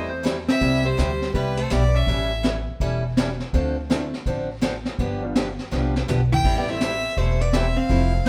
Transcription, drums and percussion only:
0.25 snare medium
0.25 hi-hat pedal medium
0.48 snare soft
0.61 brush sweep soft
0.61 kick soft
0.98 snare medium
0.98 hi-hat pedal medium
1.22 snare soft
1.34 brush sweep medium
1.34 kick soft
1.70 snare medium
1.70 hi-hat pedal medium
2.07 brush sweep soft
2.07 kick soft
2.44 snare medium
2.44 hi-hat pedal medium
2.80 brush sweep soft
2.80 kick soft
3.17 snare medium
3.17 hi-hat pedal soft
3.40 snare soft
3.53 brush sweep soft
3.53 kick soft
3.90 snare medium
3.90 hi-hat pedal medium
4.14 snare soft
4.25 brush sweep medium
4.25 kick soft
4.62 snare medium
4.62 hi-hat pedal medium
4.85 snare soft
4.98 brush sweep soft
4.98 kick soft
5.35 snare medium
5.35 hi-hat pedal medium
5.59 snare soft
5.72 snare medium
5.96 snare medium
6.08 floor tom medium
6.08 hi-hat pedal medium
6.32 floor tom medium
6.44 brush sweep soft
6.44 kick medium
6.44 crash medium
6.81 snare medium
6.81 hi-hat pedal medium
7.17 brush sweep medium
7.17 kick soft
7.53 snare medium
7.53 hi-hat pedal medium
7.90 brush sweep soft
7.90 kick soft

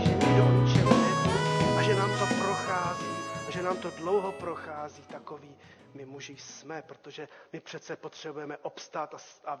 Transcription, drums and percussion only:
0.05 kick medium
0.05 ride medium
0.05 shaker soft
0.21 ride medium
0.21 shaker medium
0.41 shaker soft
0.56 shaker soft
0.75 kick loud
0.75 snare soft
0.75 ride medium
0.75 high conga medium
0.75 shaker soft
0.91 snare loud
0.91 hi-hat pedal medium
0.91 ride medium
0.91 shaker medium
1.12 shaker soft
1.25 kick medium
1.25 high conga medium
1.25 low conga medium
1.25 shaker soft
1.45 ride medium
1.45 shaker soft
1.60 kick loud
1.60 ride medium
1.60 shaker medium
1.82 high conga soft
1.82 shaker soft
1.96 snare soft
1.96 shaker soft
2.16 ride soft
2.16 shaker soft
2.30 snare loud
2.30 hi-hat pedal soft
2.30 ride medium
2.30 low conga medium
2.30 shaker medium
2.50 high conga medium
2.50 shaker soft
2.65 low conga medium
2.65 shaker soft
2.84 kick medium
2.84 snare soft
2.84 ride medium
2.84 shaker soft
3.00 ride medium
3.00 shaker medium
3.20 shaker soft
3.35 kick medium
3.35 shaker soft
3.54 kick medium
3.54 ride medium
3.54 high conga medium
3.54 shaker soft
3.70 snare loud
3.70 hi-hat pedal medium
3.70 ride medium
3.70 shaker medium
3.91 shaker soft
4.05 high conga medium
4.05 low conga medium
4.05 shaker soft
4.25 ride medium
4.25 shaker soft
4.39 kick loud
4.39 ride medium
4.39 shaker medium
4.60 high conga soft
4.60 shaker soft
4.75 snare soft
4.75 shaker soft
4.94 ride soft
4.94 shaker soft
5.09 snare loud
5.09 hi-hat pedal soft
5.09 ride medium
5.09 low conga medium
5.09 shaker medium
5.29 high conga medium
5.29 shaker soft
5.44 low conga medium
5.44 shaker soft
5.63 kick medium
5.63 ride medium
5.63 shaker soft
5.79 ride medium
5.79 shaker medium
5.99 shaker soft
6.14 shaker soft
6.33 kick medium
6.33 ride medium
6.33 high conga medium
6.33 shaker soft
6.49 snare loud
6.49 hi-hat pedal medium
6.49 ride medium
6.49 shaker medium
6.69 kick medium
6.69 shaker soft
6.83 kick medium
6.83 high conga medium
6.83 low conga medium
6.83 shaker soft
7.04 ride medium
7.04 shaker soft

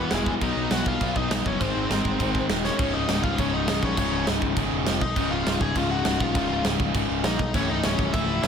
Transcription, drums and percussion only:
0.11 snare loud
0.11 crash medium
0.26 kick medium
0.41 kick loud
0.41 crash medium
0.71 snare loud
0.71 crash medium
0.86 kick medium
1.01 kick medium
1.01 crash medium
1.16 kick medium
1.31 snare loud
1.31 crash medium
1.46 kick medium
1.61 kick loud
1.61 crash medium
1.91 snare loud
1.91 crash medium
2.05 kick medium
2.20 kick loud
2.20 crash medium
2.35 kick medium
2.49 snare loud
2.49 crash medium
2.64 snare medium
2.79 kick loud
2.79 crash medium
3.09 snare loud
3.09 crash medium
3.24 kick medium
3.38 kick medium
3.38 crash medium
3.68 snare loud
3.68 crash medium
3.83 kick medium
3.97 kick loud
3.97 crash medium
4.27 snare loud
4.27 crash medium
4.42 kick medium
4.57 kick loud
4.57 crash medium
4.86 snare loud
4.86 crash medium
5.01 kick medium
5.16 kick loud
5.16 crash medium
5.47 snare loud
5.47 crash medium
5.61 kick medium
5.76 kick medium
5.76 crash medium
6.05 snare loud
6.05 crash medium
6.20 kick medium
6.35 kick loud
6.35 crash medium
6.65 snare loud
6.65 crash medium
6.80 kick medium
6.94 kick loud
6.94 crash medium
7.24 snare loud
7.24 crash medium
7.39 kick medium
7.54 kick loud
7.54 crash medium
7.83 snare loud
7.83 crash medium
7.99 kick medium
8.14 kick loud
8.14 crash medium
8.43 snare loud
8.43 crash medium

